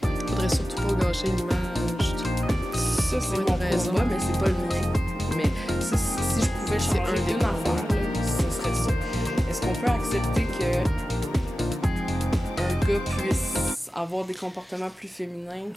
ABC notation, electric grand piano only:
X:1
M:4/4
L:1/16
Q:1/4=122
K:Eb
V:1 name="Electric grand piano"
[F,B,DEG]12- [F,B,DEG]2 [F,B,DEF] z | [F,B,DEG]12- [F,B,DEG]2 [F,B,DEF] z | [F,A,CEg]12- [F,A,CEg]2 [F,A,CEF] z | [F,A,CEg]12- [F,A,CEg]2 [F,B,DEF] z |
[F,B,DEG]12- [F,B,DEG]2 [F,B,DEF] z | [F,B,DEG]12- [F,B,DEG]2 [F,B,DEF] z | [F,A,CEg]12- [F,A,CEg]2 [F,A,CEF] z |]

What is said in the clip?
Faudrait surtout pas gâcher l'image. Ça, c'est Ouais, mon raison. combat, mais c'est pas le mien. Mais ça, si, si je pouvais changer un des une combats. affaire, là, ce serait ça. Est-ce qu'on peut accepter que un gars puisse avoir des comportements plus féminins?